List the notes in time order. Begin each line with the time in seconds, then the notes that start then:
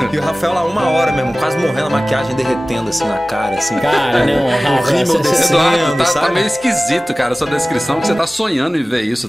Already playing: G2 D3
0.08 B4 D5 B5
0.21 D4 G4 B4 D5 G5 B5
0.50 D3 B4 D5 G5 B5
0.64 B4 D5 B5
0.78 C3 E4 G4 C5 E5 G5
1.06 G3 E4 C5 E5 G5
1.20 E4 C5 G5
1.33 E4 G4 C5 D5 E5 G5
1.61 G3 E4 C5 E5 G5
1.76 E4 C5 G5
1.89 A2 E4 A4 C5 E5 A5
2.17 E3 E4 C5 E5 A5
2.31 E4 C5 A5
2.44 C4 E4 A4 C5 E5 A5
2.72 E3 E4 C5 E5 A5
2.87 E4 C5 A5
3.00 E4 G#4 B4 E5 G#5
3.28 E4 B4 E5 G5 G#5
3.32 D5
3.42 E4 B4 G#5
3.56 E4 G#4 B4 E5 G#5
3.84 E4 B4 E5 G#5
3.98 E4 G#4 B4 D5 G#5
4.12 G4 B4 D5 E5 G5 B5
4.40 G4 B4 D5 G5 B5
4.53 B4 D5 B5
4.67 G4 B4 D5 G5 B5
4.95 B4 D5 G5 B5
5.09 B4 D5 B5
5.24 E4 G4 C5 E5 G5 C6
5.52 E4 C5 E5 C6
5.65 E4 E5 C6
5.79 E4 G4 C5 E5 C6
6.07 E4 C5 E5 C6
6.21 E4 A4 D5 E5 C6
6.35 A4 C5 E5 F5
6.62 A4 C5 F5
6.77 C5 F5
6.90 A4 C5 F5
7.18 A4 C5 F5
7.33 C5 F5
7.46 E2 E4 G#4 B4 E5 G#5
7.74 B2 E4 B4 E5 G#5
7.88 E4 B4 G#5
8.00 G#3 E4 G#4 B4 E5 G5 G#5
8.12 E5 G#5